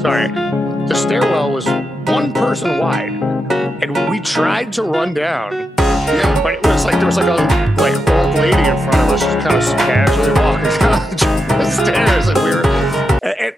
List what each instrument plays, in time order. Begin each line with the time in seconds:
Already playing: ambient pad C#3 F3 G#3 F4
0.07 tine electric piano C#3 F3 G#3 C#4
0.36 alto saxophone F4
0.52 tine electric piano C#3 F3 G#3 C#4
0.92 tine electric piano C#3 F3 G#3 C#4, alto saxophone G#4
1.21 tine electric piano C3 D#3 G#3 C4, ambient pad C3 D#3 D#4, alto saxophone G#4, high agogo
1.66 tine electric piano C3 D#3 G#3 C4, alto saxophone F4, high agogo
2.07 tine electric piano C3 D#3 G#3 C4, alto saxophone D#4, high agogo
2.35 tine electric piano C3 D#3 G#3 C4, high agogo
2.65 alto saxophone F4
2.81 tine electric piano C3 D#3 G#3 C4
2.93 high agogo
3.21 tine electric piano C3 D#3 G#3 C4
3.50 tine electric piano C#3 F#3 A#3 C#4, ambient pad C#3 F#3 A#3 F#4, alto saxophone F#4, high agogo
3.95 tine electric piano C#3 F#3 A#3 C#4, alto saxophone F4, high agogo
4.07 low woodblock
4.35 tine electric piano C#3 F#3 A#3 C#4, alto saxophone D#4, high agogo
4.94 alto saxophone F4
5.51 alto saxophone F#4
5.78 grand piano C#2, tine electric piano C#3 F3 G#3 C#4, ambient pad C#3 F3 G#3 F4, alto saxophone G#4, nylon-string guitar C#5, kick, crash, high agogo, shaker
6.07 alto saxophone A#4, nylon-string guitar D#5, shaker
6.23 grand piano D#2, tine electric piano C#3 F3 G#3 C#4, alto saxophone G#4, kick, cross-stick, high agogo, shaker
6.36 nylon-string guitar C#5, low woodblock, shaker
6.64 grand piano C#2, tine electric piano C#3 F3 G#3 C#4, alto saxophone D#4, kick, cross-stick, open hi-hat, high agogo, shaker
6.80 shaker
6.92 grand piano F2, tine electric piano C#3 F3 G#3 C#4, nylon-string guitar A#4, high agogo, shaker
7.21 alto saxophone F4, nylon-string guitar G#4, cross-stick, shaker
7.37 grand piano G#1, tine electric piano C#3 F3 G#3 C#4, shaker
7.49 alto saxophone F4, nylon-string guitar A#4, kick, clap, high agogo, shaker
7.66 mid tom
7.78 tine electric piano C#3 F3 G#3 C#4, alto saxophone G#4, nylon-string guitar C#5, cross-stick, open hi-hat, shaker
7.95 nylon-string guitar A#4, shaker
8.07 grand piano C#2, tine electric piano C#3 F3 G#3 C#4, alto saxophone G#4, kick, high agogo, shaker
8.24 nylon-string guitar G#4
8.36 alto saxophone A#4, nylon-string guitar D#5, shaker
8.52 grand piano C#2, tine electric piano C#3 F3 G#3 C#4, alto saxophone G#4, kick, cross-stick, high agogo, shaker
8.64 nylon-string guitar C#5, low woodblock, shaker
8.92 grand piano C#2, tine electric piano C#3 F3 G#3 C#4, alto saxophone D#4, nylon-string guitar A#4, kick, open hi-hat, high agogo, shaker
9.09 nylon-string guitar G#4, shaker
9.20 tine electric piano C#3 F3 G#3 C#4, high agogo, shaker
9.50 grand piano A#1, alto saxophone F4, nylon-string guitar G#4, cross-stick, shaker
9.66 tine electric piano C#3 F3 G#3 C#4, shaker
9.78 alto saxophone F4, nylon-string guitar A#4, clap, high agogo, shaker
9.95 mid tom
10.07 grand piano F#1, tine electric piano C#3 F3 G#3 C#4, alto saxophone G#4, nylon-string guitar C#5, kick, cross-stick, open hi-hat, shaker
10.23 nylon-string guitar G#4, shaker
10.35 grand piano G#1, tine electric piano C3 D#3 G#3 C4, ambient pad C3 D#3 G#3 D#4, alto saxophone G#4, nylon-string guitar C5, kick, high agogo, shaker
10.64 alto saxophone A#4, nylon-string guitar D#5, shaker
10.80 grand piano A#1, tine electric piano C3 D#3 G#3 C4, alto saxophone G#4, kick, cross-stick, high agogo, shaker
10.93 nylon-string guitar C5, low woodblock, shaker
11.21 grand piano G#1, tine electric piano C3 D#3 G#3 C4, alto saxophone D#4, kick, cross-stick, open hi-hat, high agogo, shaker
11.37 shaker
11.49 grand piano C2, tine electric piano C3 D#3 G#3 C4, nylon-string guitar A#4, high agogo, shaker
11.78 alto saxophone F4, nylon-string guitar G#4, cross-stick, shaker
11.95 grand piano G#1, tine electric piano C3 D#3 G#3 C4, shaker
12.06 alto saxophone F4, nylon-string guitar A#4, kick, clap, high agogo, shaker
12.23 mid tom
12.35 tine electric piano C3 D#3 G#3 C4, alto saxophone G#4, nylon-string guitar C5, cross-stick, open hi-hat, shaker
12.52 nylon-string guitar A#4, shaker
12.64 grand piano F#1, tine electric piano C#3 F#3 A#3 C#4, ambient pad C#3 F#3 A#3 F#4, alto saxophone G#4, kick, cross-stick, high agogo, shaker
12.81 nylon-string guitar G#4
12.93 alto saxophone A#4, nylon-string guitar D#5, shaker
13.09 grand piano F#1, tine electric piano C#3 F#3 A#3 C#4, alto saxophone F#4, kick, cross-stick, high agogo, shaker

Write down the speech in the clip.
sorry. The stairwell was one person wide and we tried to run down Yeah, but it was like there was like a like old lady in front of us just kind of casually walking down the stairs and we were and,